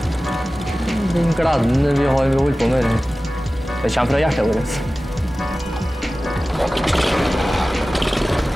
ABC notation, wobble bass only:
X:1
M:4/4
L:1/8
Q:"Swing 16ths" 1/4=140
K:Bm
V:1 name="Wobble bass" clef=bass
A,,, B,,,4 F,,,2 B,,, | B,,,3 z A,,,4- | A,,, B,,,4 F,,,2 F,,, | B,,,3 z A,,,4- |
A,,, B,,,4 F,,,2 F,,, |]